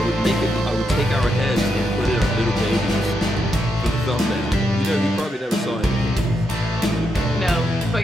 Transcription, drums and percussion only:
0, 0, Header, 1, 2, 480
1, 0, Start_track
1, 0, Tempo, 658617
1, 660, Time_signature, 4, 2, 24, 8
1, 5847, End_track
2, 0, Start_track
2, 0, Title_t, "Drums"
2, 176, Note_on_c, 9, 46, 59
2, 182, Note_on_c, 9, 38, 112
2, 249, Note_off_c, 9, 46, 0
2, 255, Note_off_c, 9, 38, 0
2, 656, Note_on_c, 9, 36, 114
2, 657, Note_on_c, 9, 46, 55
2, 729, Note_off_c, 9, 36, 0
2, 730, Note_off_c, 9, 46, 0
2, 896, Note_on_c, 9, 36, 79
2, 969, Note_off_c, 9, 36, 0
2, 1134, Note_on_c, 9, 46, 59
2, 1141, Note_on_c, 9, 38, 114
2, 1207, Note_off_c, 9, 46, 0
2, 1214, Note_off_c, 9, 38, 0
2, 1496, Note_on_c, 9, 36, 74
2, 1569, Note_off_c, 9, 36, 0
2, 1615, Note_on_c, 9, 36, 103
2, 1622, Note_on_c, 9, 38, 58
2, 1688, Note_off_c, 9, 36, 0
2, 1695, Note_off_c, 9, 38, 0
2, 1861, Note_on_c, 9, 38, 63
2, 1934, Note_off_c, 9, 38, 0
2, 1982, Note_on_c, 9, 38, 65
2, 2055, Note_off_c, 9, 38, 0
2, 2100, Note_on_c, 9, 38, 85
2, 2173, Note_off_c, 9, 38, 0
2, 2340, Note_on_c, 9, 38, 87
2, 2413, Note_off_c, 9, 38, 0
2, 2453, Note_on_c, 9, 43, 85
2, 2526, Note_off_c, 9, 43, 0
2, 2574, Note_on_c, 9, 36, 102
2, 2575, Note_on_c, 9, 51, 92
2, 2647, Note_off_c, 9, 36, 0
2, 2648, Note_off_c, 9, 51, 0
2, 2813, Note_on_c, 9, 36, 92
2, 2813, Note_on_c, 9, 51, 67
2, 2886, Note_off_c, 9, 36, 0
2, 2886, Note_off_c, 9, 51, 0
2, 3051, Note_on_c, 9, 51, 90
2, 3058, Note_on_c, 9, 38, 106
2, 3124, Note_off_c, 9, 51, 0
2, 3130, Note_off_c, 9, 38, 0
2, 3293, Note_on_c, 9, 36, 98
2, 3295, Note_on_c, 9, 51, 58
2, 3366, Note_off_c, 9, 36, 0
2, 3368, Note_off_c, 9, 51, 0
2, 3531, Note_on_c, 9, 51, 85
2, 3604, Note_off_c, 9, 51, 0
2, 3776, Note_on_c, 9, 51, 57
2, 3849, Note_off_c, 9, 51, 0
2, 4015, Note_on_c, 9, 51, 84
2, 4021, Note_on_c, 9, 38, 104
2, 4088, Note_off_c, 9, 51, 0
2, 4094, Note_off_c, 9, 38, 0
2, 4254, Note_on_c, 9, 36, 100
2, 4254, Note_on_c, 9, 51, 59
2, 4327, Note_off_c, 9, 36, 0
2, 4327, Note_off_c, 9, 51, 0
2, 4494, Note_on_c, 9, 36, 88
2, 4495, Note_on_c, 9, 51, 83
2, 4567, Note_off_c, 9, 36, 0
2, 4568, Note_off_c, 9, 51, 0
2, 4734, Note_on_c, 9, 51, 69
2, 4807, Note_off_c, 9, 51, 0
2, 4970, Note_on_c, 9, 51, 91
2, 4977, Note_on_c, 9, 38, 109
2, 5043, Note_off_c, 9, 51, 0
2, 5049, Note_off_c, 9, 38, 0
2, 5214, Note_on_c, 9, 36, 93
2, 5214, Note_on_c, 9, 51, 65
2, 5286, Note_off_c, 9, 51, 0
2, 5287, Note_off_c, 9, 36, 0
2, 5452, Note_on_c, 9, 51, 93
2, 5454, Note_on_c, 9, 36, 93
2, 5525, Note_off_c, 9, 51, 0
2, 5527, Note_off_c, 9, 36, 0
2, 5692, Note_on_c, 9, 51, 65
2, 5765, Note_off_c, 9, 51, 0
2, 5847, End_track
0, 0, End_of_file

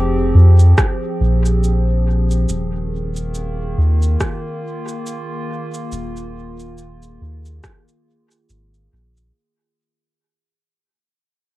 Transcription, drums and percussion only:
0, 0, Header, 1, 2, 480
1, 0, Start_track
1, 0, Tempo, 857143
1, 1397, Time_signature, 4, 2, 24, 8
1, 6477, End_track
2, 0, Start_track
2, 0, Title_t, "Drums"
2, 333, Note_on_c, 9, 69, 40
2, 389, Note_off_c, 9, 69, 0
2, 436, Note_on_c, 9, 37, 87
2, 436, Note_on_c, 9, 69, 50
2, 438, Note_on_c, 9, 36, 104
2, 492, Note_off_c, 9, 37, 0
2, 492, Note_off_c, 9, 69, 0
2, 494, Note_off_c, 9, 36, 0
2, 815, Note_on_c, 9, 69, 41
2, 871, Note_off_c, 9, 69, 0
2, 917, Note_on_c, 9, 69, 51
2, 973, Note_off_c, 9, 69, 0
2, 1295, Note_on_c, 9, 69, 41
2, 1351, Note_off_c, 9, 69, 0
2, 1395, Note_on_c, 9, 69, 51
2, 1451, Note_off_c, 9, 69, 0
2, 1773, Note_on_c, 9, 69, 41
2, 1829, Note_off_c, 9, 69, 0
2, 1874, Note_on_c, 9, 69, 53
2, 1930, Note_off_c, 9, 69, 0
2, 2253, Note_on_c, 9, 69, 40
2, 2309, Note_off_c, 9, 69, 0
2, 2355, Note_on_c, 9, 37, 87
2, 2355, Note_on_c, 9, 69, 52
2, 2356, Note_on_c, 9, 36, 102
2, 2411, Note_off_c, 9, 37, 0
2, 2411, Note_off_c, 9, 69, 0
2, 2412, Note_off_c, 9, 36, 0
2, 2734, Note_on_c, 9, 69, 42
2, 2790, Note_off_c, 9, 69, 0
2, 2836, Note_on_c, 9, 69, 52
2, 2892, Note_off_c, 9, 69, 0
2, 3214, Note_on_c, 9, 69, 43
2, 3270, Note_off_c, 9, 69, 0
2, 3315, Note_on_c, 9, 69, 54
2, 3371, Note_off_c, 9, 69, 0
2, 3453, Note_on_c, 9, 69, 30
2, 3509, Note_off_c, 9, 69, 0
2, 3693, Note_on_c, 9, 69, 42
2, 3749, Note_off_c, 9, 69, 0
2, 3795, Note_on_c, 9, 69, 56
2, 3851, Note_off_c, 9, 69, 0
2, 3933, Note_on_c, 9, 69, 30
2, 3989, Note_off_c, 9, 69, 0
2, 4174, Note_on_c, 9, 69, 44
2, 4230, Note_off_c, 9, 69, 0
2, 4276, Note_on_c, 9, 37, 90
2, 4276, Note_on_c, 9, 69, 53
2, 4278, Note_on_c, 9, 36, 101
2, 4332, Note_off_c, 9, 37, 0
2, 4332, Note_off_c, 9, 69, 0
2, 4334, Note_off_c, 9, 36, 0
2, 4415, Note_on_c, 9, 69, 31
2, 4471, Note_off_c, 9, 69, 0
2, 4653, Note_on_c, 9, 69, 44
2, 4709, Note_off_c, 9, 69, 0
2, 4756, Note_on_c, 9, 69, 55
2, 4812, Note_off_c, 9, 69, 0
2, 4895, Note_on_c, 9, 69, 30
2, 4951, Note_off_c, 9, 69, 0
2, 5135, Note_on_c, 9, 69, 44
2, 5191, Note_off_c, 9, 69, 0
2, 6477, End_track
0, 0, End_of_file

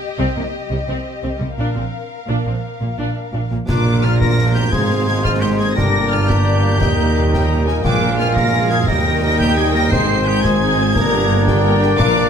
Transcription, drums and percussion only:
0, 0, Header, 1, 2, 480
1, 0, Start_track
1, 0, Tempo, 349854
1, 2166, Time_signature, 12, 3, 24, 8
1, 5539, Tempo, 345821
1, 16998, End_track
2, 0, Start_track
2, 0, Title_t, "Drums"
2, 5058, Note_on_c, 9, 35, 78
2, 5058, Note_on_c, 9, 38, 67
2, 5058, Note_on_c, 9, 49, 47
2, 5195, Note_off_c, 9, 35, 0
2, 5195, Note_off_c, 9, 38, 0
2, 5195, Note_off_c, 9, 49, 0
2, 5540, Note_on_c, 9, 38, 44
2, 5679, Note_off_c, 9, 38, 0
2, 5783, Note_on_c, 9, 35, 73
2, 5783, Note_on_c, 9, 38, 54
2, 5921, Note_off_c, 9, 35, 0
2, 5921, Note_off_c, 9, 38, 0
2, 6497, Note_on_c, 9, 35, 68
2, 6497, Note_on_c, 9, 38, 63
2, 6636, Note_off_c, 9, 35, 0
2, 6636, Note_off_c, 9, 38, 0
2, 7222, Note_on_c, 9, 35, 61
2, 7222, Note_on_c, 9, 38, 49
2, 7361, Note_off_c, 9, 35, 0
2, 7361, Note_off_c, 9, 38, 0
2, 7961, Note_on_c, 9, 35, 79
2, 7961, Note_on_c, 9, 38, 68
2, 8099, Note_off_c, 9, 35, 0
2, 8099, Note_off_c, 9, 38, 0
2, 8677, Note_on_c, 9, 35, 67
2, 8677, Note_on_c, 9, 38, 63
2, 8816, Note_off_c, 9, 35, 0
2, 8816, Note_off_c, 9, 38, 0
2, 9393, Note_on_c, 9, 35, 78
2, 9393, Note_on_c, 9, 38, 74
2, 9532, Note_off_c, 9, 35, 0
2, 9532, Note_off_c, 9, 38, 0
2, 10119, Note_on_c, 9, 35, 62
2, 10119, Note_on_c, 9, 38, 60
2, 10258, Note_off_c, 9, 35, 0
2, 10258, Note_off_c, 9, 38, 0
2, 10595, Note_on_c, 9, 38, 48
2, 10734, Note_off_c, 9, 38, 0
2, 10825, Note_on_c, 9, 35, 74
2, 10825, Note_on_c, 9, 38, 66
2, 10964, Note_off_c, 9, 35, 0
2, 10964, Note_off_c, 9, 38, 0
2, 11310, Note_on_c, 9, 38, 55
2, 11449, Note_off_c, 9, 38, 0
2, 11548, Note_on_c, 9, 35, 70
2, 11548, Note_on_c, 9, 38, 56
2, 11687, Note_off_c, 9, 35, 0
2, 11687, Note_off_c, 9, 38, 0
2, 12261, Note_on_c, 9, 35, 81
2, 12261, Note_on_c, 9, 38, 58
2, 12400, Note_off_c, 9, 35, 0
2, 12400, Note_off_c, 9, 38, 0
2, 12982, Note_on_c, 9, 35, 57
2, 12982, Note_on_c, 9, 38, 46
2, 13121, Note_off_c, 9, 35, 0
2, 13121, Note_off_c, 9, 38, 0
2, 13709, Note_on_c, 9, 35, 74
2, 13709, Note_on_c, 9, 38, 65
2, 13848, Note_off_c, 9, 35, 0
2, 13848, Note_off_c, 9, 38, 0
2, 14433, Note_on_c, 9, 35, 64
2, 14433, Note_on_c, 9, 38, 62
2, 14572, Note_off_c, 9, 35, 0
2, 14572, Note_off_c, 9, 38, 0
2, 15146, Note_on_c, 9, 35, 80
2, 15146, Note_on_c, 9, 38, 79
2, 15285, Note_off_c, 9, 35, 0
2, 15285, Note_off_c, 9, 38, 0
2, 15861, Note_on_c, 9, 35, 61
2, 15861, Note_on_c, 9, 38, 67
2, 16000, Note_off_c, 9, 35, 0
2, 16000, Note_off_c, 9, 38, 0
2, 16345, Note_on_c, 9, 38, 45
2, 16484, Note_off_c, 9, 38, 0
2, 16582, Note_on_c, 9, 35, 80
2, 16582, Note_on_c, 9, 38, 73
2, 16582, Note_on_c, 9, 49, 31
2, 16721, Note_off_c, 9, 35, 0
2, 16721, Note_off_c, 9, 38, 0
2, 16721, Note_off_c, 9, 49, 0
2, 16998, End_track
0, 0, End_of_file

